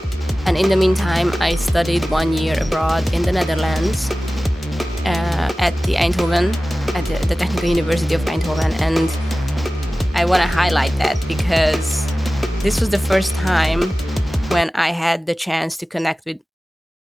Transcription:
0.03 kick
0.12 detuned saw bass D2, closed hi-hat, ride
0.20 snare
0.29 kick, closed hi-hat, ride
0.37 snare
0.46 kick, closed hi-hat, ride
0.55 snare
0.63 detuned saw bass D2, snare, closed hi-hat, ride
0.72 snare
0.81 closed hi-hat, ride
0.99 closed hi-hat, ride
1.08 snare
1.15 snare, closed hi-hat, ride
1.24 detuned saw bass C#2, snare
1.33 snare, closed hi-hat, ride
1.50 detuned saw bass F1, closed hi-hat, ride
1.60 snare
1.68 detuned saw bass D2, kick, closed hi-hat, ride
1.84 closed hi-hat, ride
1.95 snare
2.02 snare, closed hi-hat, ride
2.11 snare
2.20 detuned saw bass D2, closed hi-hat, ride
2.37 closed hi-hat, ride
2.46 snare
2.55 snare, closed hi-hat, ride
2.72 snare, closed hi-hat, ride
2.81 kick
2.89 detuned saw bass D2, snare, closed hi-hat, ride
2.98 snare, ride
3.07 kick, snare, closed hi-hat, ride
3.15 snare, ride
3.24 kick, closed hi-hat, ride
3.32 snare
3.41 detuned saw bass D2, snare, closed hi-hat, ride
3.50 snare
3.58 snare, closed hi-hat, ride
3.67 snare
3.76 detuned saw bass C2, snare, closed hi-hat, ride
3.85 snare, ride
3.93 kick, closed hi-hat, ride
4.03 snare
4.10 snare, closed hi-hat, ride
4.20 snare
4.28 snare, closed hi-hat, ride
4.36 snare, ride
4.45 detuned saw bass D2, kick, closed hi-hat, ride
4.63 closed hi-hat, ride
4.71 snare
4.80 snare, closed hi-hat, ride
4.89 snare
4.97 detuned saw bass D2, closed hi-hat, ride
5.14 closed hi-hat, ride
5.24 snare
5.32 snare, closed hi-hat, ride
5.49 snare, closed hi-hat, ride
5.58 kick
5.67 detuned saw bass D2, closed hi-hat, ride
5.76 snare
5.83 kick, closed hi-hat, ride
5.92 snare
6.01 kick, closed hi-hat, ride
6.10 snare
6.18 detuned saw bass D2, snare, closed hi-hat, ride
6.27 snare
6.36 closed hi-hat, ride
6.53 closed hi-hat, ride
6.62 snare
6.71 snare, closed hi-hat, ride
6.79 detuned saw bass C#2, snare
6.88 snare, closed hi-hat, ride
7.05 detuned saw bass F1, closed hi-hat, ride
7.14 snare
7.23 detuned saw bass D2, kick, closed hi-hat, ride
7.40 closed hi-hat, ride
7.49 snare
7.57 snare, closed hi-hat, ride
7.66 snare
7.75 detuned saw bass D2, closed hi-hat, ride
7.92 closed hi-hat, ride
8.02 snare
8.09 snare, closed hi-hat, ride
8.27 snare, closed hi-hat, ride
8.36 kick
8.44 detuned saw bass D2, snare, closed hi-hat, ride
8.54 snare
8.62 kick, closed hi-hat, ride
8.70 snare, ride
8.78 kick, snare, closed hi-hat
8.88 ride
8.96 detuned saw bass D2, snare, closed hi-hat, ride
9.05 snare
9.13 closed hi-hat, ride
9.31 snare, closed hi-hat, ride
9.48 detuned saw bass D2, closed hi-hat, ride
9.57 snare, ride
9.66 snare, closed hi-hat
9.75 ride
9.82 closed hi-hat, ride
9.92 snare
10.00 detuned saw bass D2, kick, closed hi-hat, ride
10.18 closed hi-hat, ride
10.26 snare
10.35 snare, closed hi-hat, ride
10.44 snare
10.52 detuned saw bass D2, closed hi-hat, ride
10.70 closed hi-hat, ride
10.79 snare
10.87 snare, closed hi-hat, ride
11.04 snare, closed hi-hat, ride
11.13 kick
11.22 detuned saw bass D2, closed hi-hat, ride
11.30 snare
11.39 kick, closed hi-hat, ride
11.48 snare
11.56 kick, closed hi-hat, ride
11.65 snare
11.73 detuned saw bass D2, snare, closed hi-hat, ride
11.82 snare
11.91 closed hi-hat, ride
12.08 closed hi-hat, ride
12.17 snare
12.26 snare, closed hi-hat, ride
12.34 snare
12.43 snare, closed hi-hat, ride
12.60 detuned saw bass F1, closed hi-hat, ride
12.69 snare
12.78 detuned saw bass D2, kick, closed hi-hat, ride
12.95 closed hi-hat, ride
13.04 snare
13.12 snare, closed hi-hat, ride
13.21 snare
13.30 detuned saw bass D2, closed hi-hat, ride
13.47 closed hi-hat, ride
13.55 snare
13.64 snare, closed hi-hat, ride
13.81 snare, closed hi-hat, ride
13.90 kick
13.99 detuned saw bass D2, closed hi-hat, ride
14.07 snare
14.16 kick, closed hi-hat, ride
14.26 snare
14.34 kick, closed hi-hat, ride
14.42 snare
14.51 detuned saw bass D2, snare, closed hi-hat, ride

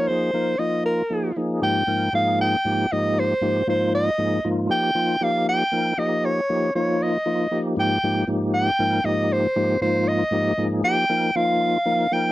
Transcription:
0.07 tonewheel organ F3 A#3 D#4 G#4, soprano saxophone C5
0.34 tonewheel organ F3 A#3 D#4 A#4
0.59 tonewheel organ F3 A#3 D#4 F4, soprano saxophone D#5
0.86 soprano saxophone A#4
1.10 tonewheel organ F3 A#3 D#4 G#4
1.36 tonewheel organ F3 A#3 D#4 G#4
1.62 tonewheel organ G#2 F3 A#3 D#4 G4, soprano saxophone G5
1.87 tonewheel organ G#2 F3 A#3 D#4 A#4
2.12 tonewheel organ G#2 F3 A#3 D#4 G#4, soprano saxophone F5
2.41 soprano saxophone G5
2.65 tonewheel organ G#2 F3 A#3 D#4 G4
2.92 tonewheel organ G#2 F3 A#3 D#4 G4, soprano saxophone D#5
3.19 soprano saxophone C5
3.41 tonewheel organ G#2 F3 A#3 D#4 G4
3.67 tonewheel organ G#2 F3 A#3 D#4 F4, soprano saxophone C5
3.94 soprano saxophone D#5
4.18 tonewheel organ G#2 F3 A#3 D#4 G#4
4.45 tonewheel organ G#2 F3 A#3 D#4 F4
4.69 tonewheel organ F3 A#3 D#4 G4, soprano saxophone G5
4.95 tonewheel organ F3 A#3 D#4 F4
5.21 tonewheel organ F3 A#3 D#4 G4, soprano saxophone F5
5.49 soprano saxophone G5
5.72 tonewheel organ F3 A#3 D#4 A#4
5.98 tonewheel organ F3 A#3 D#4 G4, soprano saxophone D#5
6.25 soprano saxophone C#5
6.49 tonewheel organ F3 A#3 D#4 G4
6.75 tonewheel organ F3 A#3 D#4 F4, soprano saxophone C#5
7.02 soprano saxophone D#5
7.26 tonewheel organ F3 A#3 D#4 F4
7.51 tonewheel organ F3 A#3 D#4 G4
7.76 tonewheel organ G#2 F3 A#3 D#4 G4, soprano saxophone G5
8.03 tonewheel organ G#2 F3 A#3 D#4 G4
8.27 tonewheel organ G#2 F3 A#3 D#4 G4
8.54 soprano saxophone G5
8.79 tonewheel organ G#2 F3 A#3 D#4 A#4
9.04 tonewheel organ G#2 F3 A#3 D#4 G4, soprano saxophone D#5
9.32 soprano saxophone C5
9.56 tonewheel organ G#2 F3 A#3 D#4 G4
9.81 tonewheel organ G#2 F3 A#3 D#4 F4, soprano saxophone C5
10.08 soprano saxophone D#5
10.31 tonewheel organ G#2 F3 A#3 D#4 G4
10.57 tonewheel organ G#2 F3 A#3 D#4 G#4
10.83 tonewheel organ F3 A#3 D#4 G4, soprano saxophone G5
11.09 tonewheel organ F3 A#3 D#4 A#4
11.35 tonewheel organ F3 A#3 D#4 F4, soprano saxophone F5
11.86 tonewheel organ F3 A#3 D#4 A#4
12.11 tonewheel organ F3 A#3 D#4 A#4, soprano saxophone G5

